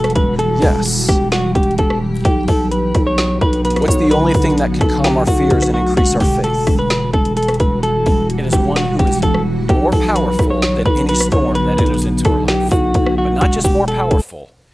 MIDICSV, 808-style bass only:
0, 0, Header, 1, 2, 480
1, 0, Start_track
1, 0, Tempo, 465116
1, 402, Time_signature, 4, 2, 24, 8
1, 14676, End_track
2, 0, Start_track
2, 0, Title_t, "808-style bass"
2, 0, Program_c, 0, 38
2, 0, Note_on_c, 0, 28, 105
2, 143, Note_off_c, 0, 28, 0
2, 163, Note_on_c, 0, 28, 106
2, 623, Note_off_c, 0, 28, 0
2, 643, Note_on_c, 0, 28, 104
2, 1103, Note_off_c, 0, 28, 0
2, 1123, Note_on_c, 0, 28, 105
2, 1583, Note_off_c, 0, 28, 0
2, 1601, Note_on_c, 0, 28, 106
2, 1832, Note_off_c, 0, 28, 0
2, 1843, Note_on_c, 0, 28, 110
2, 2304, Note_off_c, 0, 28, 0
2, 2322, Note_on_c, 0, 35, 112
2, 2552, Note_off_c, 0, 35, 0
2, 2562, Note_on_c, 0, 35, 106
2, 3023, Note_off_c, 0, 35, 0
2, 3041, Note_on_c, 0, 35, 106
2, 3503, Note_off_c, 0, 35, 0
2, 3522, Note_on_c, 0, 35, 110
2, 3983, Note_off_c, 0, 35, 0
2, 4004, Note_on_c, 0, 35, 107
2, 4464, Note_off_c, 0, 35, 0
2, 4483, Note_on_c, 0, 35, 102
2, 4943, Note_off_c, 0, 35, 0
2, 4963, Note_on_c, 0, 35, 103
2, 5423, Note_off_c, 0, 35, 0
2, 5442, Note_on_c, 0, 35, 105
2, 5672, Note_off_c, 0, 35, 0
2, 5683, Note_on_c, 0, 35, 112
2, 6144, Note_off_c, 0, 35, 0
2, 6163, Note_on_c, 0, 28, 116
2, 6393, Note_off_c, 0, 28, 0
2, 6404, Note_on_c, 0, 28, 100
2, 6864, Note_off_c, 0, 28, 0
2, 6883, Note_on_c, 0, 28, 107
2, 7344, Note_off_c, 0, 28, 0
2, 7362, Note_on_c, 0, 28, 109
2, 7823, Note_off_c, 0, 28, 0
2, 7843, Note_on_c, 0, 28, 102
2, 8304, Note_off_c, 0, 28, 0
2, 8322, Note_on_c, 0, 28, 106
2, 8783, Note_off_c, 0, 28, 0
2, 8802, Note_on_c, 0, 28, 107
2, 9263, Note_off_c, 0, 28, 0
2, 9282, Note_on_c, 0, 28, 106
2, 9512, Note_off_c, 0, 28, 0
2, 9523, Note_on_c, 0, 28, 113
2, 9984, Note_off_c, 0, 28, 0
2, 10002, Note_on_c, 0, 35, 114
2, 10232, Note_off_c, 0, 35, 0
2, 10243, Note_on_c, 0, 35, 102
2, 10703, Note_off_c, 0, 35, 0
2, 10722, Note_on_c, 0, 35, 105
2, 11183, Note_off_c, 0, 35, 0
2, 11202, Note_on_c, 0, 35, 111
2, 11663, Note_off_c, 0, 35, 0
2, 11682, Note_on_c, 0, 35, 104
2, 12143, Note_off_c, 0, 35, 0
2, 12162, Note_on_c, 0, 35, 107
2, 12623, Note_off_c, 0, 35, 0
2, 12642, Note_on_c, 0, 35, 105
2, 13103, Note_off_c, 0, 35, 0
2, 13121, Note_on_c, 0, 35, 108
2, 13352, Note_off_c, 0, 35, 0
2, 13363, Note_on_c, 0, 35, 109
2, 13823, Note_off_c, 0, 35, 0
2, 13842, Note_on_c, 0, 28, 112
2, 14072, Note_off_c, 0, 28, 0
2, 14083, Note_on_c, 0, 28, 103
2, 14543, Note_off_c, 0, 28, 0
2, 14562, Note_on_c, 0, 28, 105
2, 14676, Note_off_c, 0, 28, 0
2, 14676, End_track
0, 0, End_of_file